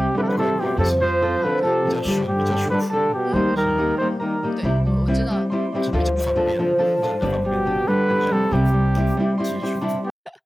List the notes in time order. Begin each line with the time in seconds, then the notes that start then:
Already playing: C3 G3 G4 C6
0.14 D3 G3 C4 E4 G4 B4
0.20 C3 A4
0.27 D3 B4
0.34 C3 G3 C4 E4 G4 A4 C6
0.58 B2 G3 C4 E4 G4
0.78 F2 C3 F3 C4 F4 A4
1.01 F3 C5
1.21 F3 C4 F4 A4
1.43 D3 F3 C4 F4 A4 B4
1.62 C3 F3 C4 F4 A4 A5
1.85 F3 C4 F4 A4
2.05 G2 D3 G3 D4 G4 A4
2.28 D3 G3 G4
2.49 G3 D4 G4 A4
2.70 D3 G3 D4 G4 B4
2.74 A4
2.90 D3 G3 D4 G4 A4 A5
2.94 A4
3.12 B2 G3 G4
3.32 D#2 D#3 G3 A#3 D#4 G4 C5
3.55 D#3 G3 A#4
3.78 G3 A#3 D#4 G4
3.98 D#3 G3 A#3 D#4 C5
4.02 G4
4.19 D#3 G3 A#3 D#4 G4 A#4 A#5
4.43 G3 A#3 D#4 G4
4.62 C2 C3 G3 C4 E4 G4
4.86 G3
5.08 G3 C4 E4 G4
5.29 G3 C4 E4 G4
5.50 G3 C4 E4 G4 C6
5.72 G3 C4 E4 G4
5.93 D2 D3 F3 D4 F4 A4
6.16 F3
6.36 F3 D4 F4 A4
6.59 F3 D4 F4 A4
6.78 F3 D4 F4 A4 A5
7.02 F3 D4 F4 A4
7.22 G1 G2 D3 G3 B3 D4 G4
7.45 B2 G3 G4
7.65 G3 B3 D4 G4
7.88 D3 G3 B3 D4 G4 B4
8.08 G3 B3 D4 G4 B5
8.31 C3 G3 B3 D4 G4 A4
8.51 C2 C3 G3 C4 E4 G4
8.74 G3
8.95 G3 C4 E4 G4
9.17 G3 C4 E4 G4
9.38 G3 C4 E4 G4 C6
9.61 G3 C4 E4 G4
9.81 C3 G3 D4 E4 G4
10.04 B3 D4 G4